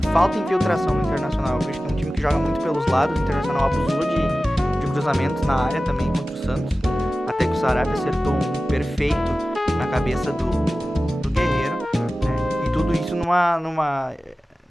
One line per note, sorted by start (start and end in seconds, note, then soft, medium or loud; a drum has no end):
0.03 0.25 G#1 medium
0.03 0.50 F#3 medium
0.03 0.50 A#3 medium
0.03 0.51 C#4 medium
0.03 0.49 D#4 medium
0.03 0.51 F#4 medium
0.03 kick loud
0.03 hi-hat pedal medium
0.03 ride medium
0.19 ride medium
0.32 snare soft
0.32 hi-hat pedal medium
0.47 1.06 F#4 medium
0.47 ride soft
0.60 0.72 G#2 medium
0.60 1.30 F#3 medium
0.60 1.30 A#3 medium
0.60 1.31 C#4 medium
0.60 1.31 F#4 medium
0.60 snare medium
0.60 hi-hat pedal medium
0.60 ride medium
0.76 ride medium
0.76 high conga medium
0.88 1.10 G#1 medium
0.88 kick medium
0.88 hi-hat pedal medium
0.88 low conga medium
1.04 1.18 E4 medium
1.04 snare soft
1.04 ride medium
1.16 2.02 D#4 medium
1.16 hi-hat pedal medium
1.16 ride medium
1.16 high conga medium
1.32 1.42 G#1 medium
1.32 ride soft
1.45 1.57 F#1 medium
1.45 2.15 F#3 medium
1.45 2.15 A#3 medium
1.45 2.15 C#4 medium
1.45 2.16 F#4 medium
1.45 hi-hat pedal medium
1.45 high conga medium
1.60 snare loud
1.60 ride soft
1.73 muted fretless electric bass stroke soft
1.73 hi-hat pedal medium
1.73 ride medium
1.89 1.99 F#1 medium
1.89 ride soft
1.89 high conga medium
2.02 hi-hat pedal medium
2.02 low conga medium
2.17 2.28 G#1 medium
2.17 kick medium
2.17 ride medium
2.30 2.53 F#1 medium
2.30 2.77 G#3 medium
2.30 2.77 B3 medium
2.30 2.78 C#4 medium
2.30 2.71 E4 medium
2.30 2.78 E4 medium
2.30 kick loud
2.30 hi-hat pedal medium
2.30 ride medium
2.46 ride soft
2.59 snare soft
2.59 hi-hat pedal medium
2.74 3.32 A#4 medium
2.74 ride soft
2.87 2.99 F#2 medium
2.87 3.57 G#3 medium
2.87 3.57 B3 medium
2.87 3.57 C#4 medium
2.87 3.58 F#4 medium
2.87 snare medium
2.87 hi-hat pedal medium
2.87 ride medium
3.03 ride medium
3.03 high conga medium
3.16 3.38 F#1 medium
3.16 kick medium
3.16 hi-hat pedal medium
3.16 low conga medium
3.31 3.46 G#4 medium
3.31 snare soft
3.31 ride medium
3.44 3.89 B4 medium
3.44 hi-hat pedal medium
3.44 ride medium
3.44 high conga medium
3.59 3.69 F#1 medium
3.59 ride soft
3.71 3.84 E1 medium
3.71 4.42 G#3 medium
3.71 4.42 B3 medium
3.71 4.42 C#4 medium
3.71 4.43 E4 medium
3.71 hi-hat pedal medium
3.87 4.46 D#5 loud
3.87 snare loud
3.87 ride soft
4.01 muted fretless electric bass stroke soft
4.01 snare soft
4.01 hi-hat pedal medium
4.01 ride medium
4.16 4.26 E1 medium
4.16 ride medium
4.16 high conga medium
4.29 hi-hat pedal medium
4.29 low conga medium
4.44 4.55 A#1 medium
4.44 4.57 C#5 medium
4.44 kick medium
4.44 ride medium
4.56 4.80 F#1 loud
4.56 5.04 G#3 medium
4.56 5.04 B3 medium
4.56 5.04 C#4 medium
4.56 4.98 F#4 medium
4.56 5.05 F#4 medium
4.56 kick loud
4.56 hi-hat pedal medium
4.56 ride medium
4.56 low conga medium
4.73 ride medium
4.86 hi-hat pedal medium
4.86 high conga medium
4.86 low conga medium
5.01 5.45 A#4 medium
5.01 ride medium
5.13 5.26 F#2 medium
5.13 5.83 G#3 medium
5.13 5.84 B3 medium
5.13 5.84 C#4 medium
5.13 5.85 D#4 medium
5.13 snare medium
5.13 hi-hat pedal medium
5.13 ride medium
5.29 ride medium
5.29 high conga medium
5.42 5.64 F#1 medium
5.42 6.28 B4 medium
5.42 kick medium
5.42 hi-hat pedal medium
5.42 low conga medium
5.58 snare soft
5.58 ride medium
5.70 hi-hat pedal medium
5.70 ride medium
5.70 high conga medium
5.86 5.96 F#1 medium
5.86 ride medium
5.98 6.11 E1 medium
5.98 6.68 G#3 medium
5.98 6.68 B3 medium
5.98 6.69 C#4 medium
5.98 6.69 D#4 medium
5.98 hi-hat pedal medium
5.98 high conga medium
6.14 snare loud
6.14 ride medium
6.27 muted fretless electric bass stroke soft
6.27 hi-hat pedal medium
6.27 ride medium
6.42 6.53 E1 medium
6.42 ride medium
6.56 hi-hat pedal medium
6.56 low conga medium
6.71 6.81 F#1 medium
6.71 kick medium
6.71 ride medium
6.83 7.06 E1 loud
6.83 7.30 A3 medium
6.83 7.31 B3 soft
6.83 7.31 D4 medium
6.83 7.31 F#4 medium
6.83 7.29 F#4 medium
6.83 kick loud
6.83 hi-hat pedal medium
6.83 ride medium
6.99 snare soft
6.99 ride medium
7.12 hi-hat pedal medium
7.28 7.85 A4 medium
7.28 ride soft
7.40 7.53 E2 medium
7.40 8.10 A3 medium
7.40 8.10 B3 medium
7.40 8.11 D4 medium
7.40 8.11 E4 medium
7.40 snare medium
7.40 hi-hat pedal medium
7.40 ride medium
7.56 ride medium
7.56 high conga medium
7.69 7.91 E1 medium
7.69 kick medium
7.69 hi-hat pedal medium
7.69 low conga medium
7.85 8.00 G#4 medium
7.85 ride medium
7.97 8.83 F#4 medium
7.97 hi-hat pedal medium
7.97 ride medium
7.97 high conga medium
8.13 8.23 E1 medium
8.13 snare soft
8.13 ride medium
8.24 8.37 D2 medium
8.24 8.95 A3 medium
8.24 8.95 B3 medium
8.24 8.95 D4 medium
8.24 8.96 F#4 medium
8.24 hi-hat pedal medium
8.24 high conga medium
8.41 snare medium
8.41 ride soft
8.54 muted fretless electric bass stroke soft
8.54 snare soft
8.54 hi-hat pedal medium
8.54 ride medium
8.69 8.79 D2 medium
8.69 ride medium
8.69 high conga medium
8.82 hi-hat pedal medium
8.82 low conga medium
8.98 9.08 G#1 medium
8.98 kick medium
8.98 ride medium
9.10 9.33 E1 loud
9.10 9.57 A3 medium
9.10 9.57 B3 medium
9.10 9.58 D4 medium
9.10 9.51 E4 medium
9.10 9.58 F#4 medium
9.10 kick loud
9.10 hi-hat pedal medium
9.10 ride medium
9.26 snare soft
9.26 ride medium
9.39 hi-hat pedal medium
9.55 10.08 G#4 medium
9.55 ride medium
9.66 9.79 E2 medium
9.66 10.36 A3 medium
9.66 10.37 B3 medium
9.66 10.37 D4 medium
9.66 10.37 F#4 medium
9.66 snare loud
9.66 hi-hat pedal medium
9.66 ride medium
9.82 ride soft
9.82 high conga medium
9.95 10.18 E1 medium
9.95 kick medium
9.95 hi-hat pedal medium
9.95 low conga medium
10.11 10.24 F#4 medium
10.11 snare soft
10.11 ride medium
10.23 11.06 E4 medium
10.23 hi-hat pedal medium
10.23 ride medium
10.23 high conga medium
10.39 10.50 E1 medium
10.39 snare soft
10.39 ride soft
10.51 10.64 D2 medium
10.51 11.22 A3 medium
10.51 11.22 B3 medium
10.51 11.22 D4 medium
10.51 11.23 A4 medium
10.51 hi-hat pedal medium
10.51 high conga medium
10.67 snare loud
10.67 ride medium
10.80 muted fretless electric bass stroke soft
10.80 snare soft
10.80 hi-hat pedal medium
10.80 ride medium
10.95 11.06 D2 medium
10.95 ride medium
10.95 high conga medium
11.08 hi-hat pedal medium
11.08 low conga medium
11.23 11.34 G#1 medium
11.23 kick medium
11.23 ride medium
11.36 11.59 A#1 loud
11.36 11.84 G#3 medium
11.36 11.84 C4 medium
11.36 11.85 D#4 medium
11.36 11.85 F4 medium
11.36 11.82 C5 loud
11.36 kick loud
11.36 hi-hat pedal medium
11.36 ride medium
11.51 snare soft
11.51 ride soft
11.65 hi-hat pedal medium
11.80 11.94 A#4 medium
11.80 ride medium
11.93 12.06 A#2 medium
11.93 12.63 G#3 medium
11.93 12.64 C4 medium
11.93 12.64 D#4 medium
11.93 12.64 G4 medium
11.93 12.07 G#4 medium
11.93 snare loud
11.93 hi-hat pedal medium
11.93 ride medium
12.09 ride medium
12.09 high conga medium
12.22 12.44 A#1 medium
12.22 13.04 C5 medium
12.22 kick medium
12.22 hi-hat pedal medium
12.22 low conga medium
12.37 snare soft
12.37 ride medium
12.50 hi-hat pedal medium
12.50 ride medium
12.50 high conga medium
12.66 12.76 A#1 medium
12.66 ride medium
12.78 12.91 G#1 medium
12.78 13.24 G#3 medium
12.78 13.24 C4 medium
12.78 13.24 D#4 medium
12.78 13.24 F4 medium
12.78 hi-hat pedal medium
12.78 high conga medium
12.94 snare medium
12.94 ride medium
13.07 muted fretless electric bass stroke soft
13.07 hi-hat pedal medium
13.07 ride medium